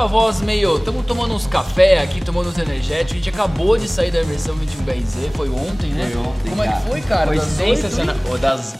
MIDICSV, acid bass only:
0, 0, Header, 1, 2, 480
1, 0, Start_track
1, 0, Tempo, 447761
1, 1414, Time_signature, 4, 2, 24, 8
1, 9111, End_track
2, 0, Start_track
2, 0, Title_t, "Acid bass"
2, 0, Program_c, 0, 38
2, 95, Note_on_c, 0, 41, 80
2, 160, Note_off_c, 0, 41, 0
2, 213, Note_on_c, 0, 53, 79
2, 254, Note_off_c, 0, 53, 0
2, 335, Note_on_c, 0, 41, 96
2, 433, Note_off_c, 0, 41, 0
2, 454, Note_on_c, 0, 41, 84
2, 575, Note_on_c, 0, 39, 78
2, 591, Note_off_c, 0, 41, 0
2, 640, Note_off_c, 0, 39, 0
2, 693, Note_on_c, 0, 48, 75
2, 760, Note_off_c, 0, 48, 0
2, 815, Note_on_c, 0, 41, 77
2, 880, Note_off_c, 0, 41, 0
2, 933, Note_on_c, 0, 41, 88
2, 1000, Note_off_c, 0, 41, 0
2, 1055, Note_on_c, 0, 53, 76
2, 1094, Note_off_c, 0, 53, 0
2, 1174, Note_on_c, 0, 41, 102
2, 1274, Note_off_c, 0, 41, 0
2, 1295, Note_on_c, 0, 41, 77
2, 1413, Note_on_c, 0, 39, 82
2, 1429, Note_off_c, 0, 41, 0
2, 1480, Note_off_c, 0, 39, 0
2, 1534, Note_on_c, 0, 48, 76
2, 1600, Note_off_c, 0, 48, 0
2, 1653, Note_on_c, 0, 41, 80
2, 1720, Note_off_c, 0, 41, 0
2, 1774, Note_on_c, 0, 41, 77
2, 1840, Note_off_c, 0, 41, 0
2, 1893, Note_on_c, 0, 53, 87
2, 1933, Note_off_c, 0, 53, 0
2, 2014, Note_on_c, 0, 41, 104
2, 2112, Note_off_c, 0, 41, 0
2, 2133, Note_on_c, 0, 41, 80
2, 2255, Note_on_c, 0, 39, 75
2, 2271, Note_off_c, 0, 41, 0
2, 2320, Note_off_c, 0, 39, 0
2, 2373, Note_on_c, 0, 48, 88
2, 2440, Note_off_c, 0, 48, 0
2, 2495, Note_on_c, 0, 41, 80
2, 2560, Note_off_c, 0, 41, 0
2, 2613, Note_on_c, 0, 41, 77
2, 2680, Note_off_c, 0, 41, 0
2, 2735, Note_on_c, 0, 53, 75
2, 2774, Note_off_c, 0, 53, 0
2, 2852, Note_on_c, 0, 41, 104
2, 2953, Note_off_c, 0, 41, 0
2, 2974, Note_on_c, 0, 41, 83
2, 3093, Note_on_c, 0, 39, 78
2, 3109, Note_off_c, 0, 41, 0
2, 3160, Note_off_c, 0, 39, 0
2, 3215, Note_on_c, 0, 48, 77
2, 3280, Note_off_c, 0, 48, 0
2, 3333, Note_on_c, 0, 41, 83
2, 3400, Note_off_c, 0, 41, 0
2, 3455, Note_on_c, 0, 41, 82
2, 3520, Note_off_c, 0, 41, 0
2, 3574, Note_on_c, 0, 53, 81
2, 3614, Note_off_c, 0, 53, 0
2, 3695, Note_on_c, 0, 41, 103
2, 3793, Note_off_c, 0, 41, 0
2, 3813, Note_on_c, 0, 41, 86
2, 3935, Note_on_c, 0, 39, 82
2, 3951, Note_off_c, 0, 41, 0
2, 4000, Note_off_c, 0, 39, 0
2, 4053, Note_on_c, 0, 48, 80
2, 4120, Note_off_c, 0, 48, 0
2, 4174, Note_on_c, 0, 41, 80
2, 4240, Note_off_c, 0, 41, 0
2, 4293, Note_on_c, 0, 41, 84
2, 4360, Note_off_c, 0, 41, 0
2, 4414, Note_on_c, 0, 53, 78
2, 4454, Note_off_c, 0, 53, 0
2, 4532, Note_on_c, 0, 41, 103
2, 4633, Note_off_c, 0, 41, 0
2, 4654, Note_on_c, 0, 41, 76
2, 4772, Note_on_c, 0, 39, 87
2, 4788, Note_off_c, 0, 41, 0
2, 4840, Note_off_c, 0, 39, 0
2, 4895, Note_on_c, 0, 48, 77
2, 4960, Note_off_c, 0, 48, 0
2, 5013, Note_on_c, 0, 41, 77
2, 5080, Note_off_c, 0, 41, 0
2, 5134, Note_on_c, 0, 41, 76
2, 5200, Note_off_c, 0, 41, 0
2, 5253, Note_on_c, 0, 53, 81
2, 5293, Note_off_c, 0, 53, 0
2, 5374, Note_on_c, 0, 41, 105
2, 5472, Note_off_c, 0, 41, 0
2, 5493, Note_on_c, 0, 41, 79
2, 5614, Note_on_c, 0, 39, 76
2, 5630, Note_off_c, 0, 41, 0
2, 5680, Note_off_c, 0, 39, 0
2, 5733, Note_on_c, 0, 48, 87
2, 5800, Note_off_c, 0, 48, 0
2, 5854, Note_on_c, 0, 41, 78
2, 5920, Note_off_c, 0, 41, 0
2, 5972, Note_on_c, 0, 41, 75
2, 6040, Note_off_c, 0, 41, 0
2, 6094, Note_on_c, 0, 53, 77
2, 6134, Note_off_c, 0, 53, 0
2, 6212, Note_on_c, 0, 41, 104
2, 6313, Note_off_c, 0, 41, 0
2, 6334, Note_on_c, 0, 41, 77
2, 6400, Note_off_c, 0, 41, 0
2, 6452, Note_on_c, 0, 53, 106
2, 6520, Note_off_c, 0, 53, 0
2, 6573, Note_on_c, 0, 39, 76
2, 6639, Note_off_c, 0, 39, 0
2, 6692, Note_on_c, 0, 41, 104
2, 6814, Note_on_c, 0, 43, 79
2, 6830, Note_off_c, 0, 41, 0
2, 6912, Note_off_c, 0, 43, 0
2, 6932, Note_on_c, 0, 51, 79
2, 7033, Note_off_c, 0, 51, 0
2, 7054, Note_on_c, 0, 43, 75
2, 7152, Note_off_c, 0, 43, 0
2, 7173, Note_on_c, 0, 41, 81
2, 7295, Note_on_c, 0, 39, 82
2, 7311, Note_off_c, 0, 41, 0
2, 7360, Note_off_c, 0, 39, 0
2, 7413, Note_on_c, 0, 48, 74
2, 7480, Note_off_c, 0, 48, 0
2, 7534, Note_on_c, 0, 41, 81
2, 7600, Note_off_c, 0, 41, 0
2, 7653, Note_on_c, 0, 41, 88
2, 7720, Note_off_c, 0, 41, 0
2, 7775, Note_on_c, 0, 53, 75
2, 7814, Note_off_c, 0, 53, 0
2, 7893, Note_on_c, 0, 41, 109
2, 7993, Note_off_c, 0, 41, 0
2, 8015, Note_on_c, 0, 41, 81
2, 8133, Note_on_c, 0, 39, 81
2, 8149, Note_off_c, 0, 41, 0
2, 8200, Note_off_c, 0, 39, 0
2, 8254, Note_on_c, 0, 48, 76
2, 8320, Note_off_c, 0, 48, 0
2, 8373, Note_on_c, 0, 41, 76
2, 8440, Note_off_c, 0, 41, 0
2, 8495, Note_on_c, 0, 41, 78
2, 8560, Note_off_c, 0, 41, 0
2, 8613, Note_on_c, 0, 53, 84
2, 8653, Note_off_c, 0, 53, 0
2, 8734, Note_on_c, 0, 41, 103
2, 8832, Note_off_c, 0, 41, 0
2, 8853, Note_on_c, 0, 41, 75
2, 8974, Note_on_c, 0, 39, 78
2, 8990, Note_off_c, 0, 41, 0
2, 9040, Note_off_c, 0, 39, 0
2, 9111, End_track
0, 0, End_of_file